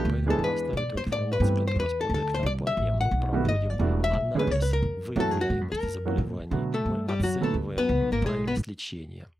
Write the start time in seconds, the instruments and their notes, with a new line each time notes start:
Already playing: hollow-body jazz guitar G4
0.05 upright bass D2
0.26 grand piano E3 G#3 B3 D4 G#4, hollow-body jazz guitar A4
0.39 upright bass E2
0.44 hollow-body jazz guitar B4
0.73 upright bass B2
0.77 hollow-body jazz guitar D5
0.95 hollow-body jazz guitar C5, muted upright bass stroke
1.07 upright bass A2
1.12 hollow-body jazz guitar D5
1.33 hollow-body jazz guitar B4
1.40 upright bass G2, grand piano E3 A3 B3 C4 G4
1.68 hollow-body jazz guitar C5
1.75 upright bass E2
1.80 hollow-body jazz guitar B4
2.01 hollow-body jazz guitar A4
2.10 upright bass D2
2.14 hollow-body jazz guitar A4
2.34 hollow-body jazz guitar C5
2.43 upright bass C2, hollow-body jazz guitar D5
2.67 hollow-body jazz guitar E5
2.77 upright bass A1
3.01 hollow-body jazz guitar F#5
3.11 upright bass B1
3.33 grand piano D#3 G3 A3 B3 F#4
3.45 upright bass G1, hollow-body jazz guitar D#5
3.70 hollow-body jazz guitar D5
3.79 upright bass E1, grand piano E3 G3 A3 D4 F#4
4.04 hollow-body jazz guitar E5
4.13 upright bass B1
4.34 grand piano D3 G#3 B3 C#4 G#4, muted upright bass stroke
4.39 hollow-body jazz guitar B4
4.47 upright bass C#2
4.51 hollow-body jazz guitar C#5
4.62 hollow-body jazz guitar B4
4.73 hollow-body jazz guitar A#4
4.82 upright bass F2
5.16 upright bass F#2, grand piano E3 F#3 A3 C#4 F#4
5.20 hollow-body jazz guitar A4
5.31 hollow-body jazz guitar G#4
5.41 hollow-body jazz guitar F#4
5.50 upright bass G#2
5.61 upright bass F#2
5.72 upright bass E2, hollow-body jazz guitar A#4
5.83 upright bass F#2
6.05 grand piano E3 F#3 A#3 C#4 F#4
6.18 upright bass A#2
6.40 muted upright bass stroke
6.51 upright bass B2, grand piano D3 F#3 A3 B3 F#4
6.74 hollow-body jazz guitar A3 A4
6.86 upright bass G2
7.09 hollow-body jazz guitar G3 G4
7.20 upright bass F#2, hollow-body jazz guitar F#4
7.24 hollow-body jazz guitar F#3
7.41 grand piano D3 F#3 A3 B3 A4, hollow-body jazz guitar A3 A4, muted upright bass stroke
7.54 upright bass D2
7.76 hollow-body jazz guitar B3 B4, muted upright bass stroke
7.89 upright bass C#2
8.00 upright bass B1
8.11 upright bass G#1, hollow-body jazz guitar A#3 A#4
8.22 upright bass B1
8.26 hollow-body jazz guitar G#3 G#4
8.47 hollow-body jazz guitar B3 B4
8.57 upright bass G#1